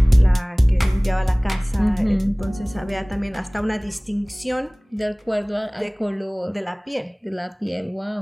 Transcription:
Already playing: D#1
0.12 D#1, kick, closed hi-hat
0.35 closed hi-hat
0.58 D#1, kick, closed hi-hat
0.81 D#1, kick, clap, open hi-hat
1.05 closed hi-hat
1.28 D#1, kick, closed hi-hat
1.51 clap, closed hi-hat
1.74 D#1, kick, closed hi-hat
1.97 closed hi-hat
2.08 D#1
2.20 closed hi-hat
2.38 F#3 G#3 A#3
2.43 F#1 C#4 F#4, kick, closed hi-hat
2.66 F#1, kick, open hi-hat
2.89 closed hi-hat
3.12 F#1, kick, closed hi-hat
3.35 clap, closed hi-hat
3.58 F#1, kick, closed hi-hat
3.81 F#1, kick, closed hi-hat
4.05 closed hi-hat
4.24 F#1 F#3 G#3 A#3, kick, closed hi-hat
4.30 C#4 F#4
4.51 F#1, kick, clap, closed hi-hat, open hi-hat
4.58 closed hi-hat
4.66 closed hi-hat
4.74 closed hi-hat
4.97 F#1, kick, closed hi-hat
5.20 clap, closed hi-hat
5.43 F#1, kick, closed hi-hat
5.66 C#2, closed hi-hat
5.78 F#1
5.89 closed hi-hat

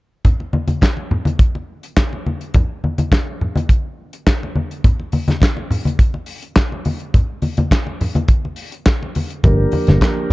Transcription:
0.25 kick, closed hi-hat, low conga
0.40 muted conga
0.53 high conga
0.68 closed hi-hat, high conga
0.81 kick, snare, clap, closed hi-hat, muted conga
0.97 muted conga
1.11 low conga
1.25 closed hi-hat, high conga
1.39 kick, closed hi-hat, muted conga
1.55 muted conga
1.83 closed hi-hat
1.97 kick, snare, clap, closed hi-hat, muted conga
2.13 muted conga
2.26 high conga
2.41 closed hi-hat
2.54 kick, closed hi-hat, muted conga, low conga
2.84 high conga
2.98 closed hi-hat, high conga
3.12 kick, snare, clap, closed hi-hat, muted conga
3.41 low conga
3.56 closed hi-hat, high conga
3.69 kick, closed hi-hat, muted conga
4.13 closed hi-hat
4.27 kick, snare, clap, closed hi-hat
4.43 muted conga
4.55 high conga
4.71 closed hi-hat
4.84 kick, closed hi-hat, low conga
5.00 muted conga
5.12 open hi-hat, high conga
5.28 snare, closed hi-hat, high conga
5.40 kick, snare, clap, closed hi-hat, muted conga
5.57 muted conga
5.71 open hi-hat, low conga
5.85 closed hi-hat, high conga
5.99 kick, closed hi-hat, muted conga
6.14 muted conga
6.26 open hi-hat
6.42 closed hi-hat
6.56 kick, snare, clap, closed hi-hat
6.72 muted conga
6.85 open hi-hat, high conga
7.00 closed hi-hat
7.14 kick, closed hi-hat, muted conga, low conga
7.42 open hi-hat, high conga
7.57 closed hi-hat, high conga
7.71 kick, snare, clap, closed hi-hat, muted conga
7.87 muted conga
8.01 open hi-hat, low conga
8.15 closed hi-hat, high conga
8.28 kick, closed hi-hat
8.45 muted conga
8.56 open hi-hat
8.72 closed hi-hat
8.86 kick, snare, clap, closed hi-hat
9.03 muted conga
9.15 open hi-hat, high conga
9.30 closed hi-hat
9.44 G1 F3 A#3 D4 G4 A#4, kick, closed hi-hat, low conga
9.72 open hi-hat, high conga
9.87 G1, snare, closed hi-hat, high conga
10.01 kick, snare, clap, closed hi-hat, muted conga

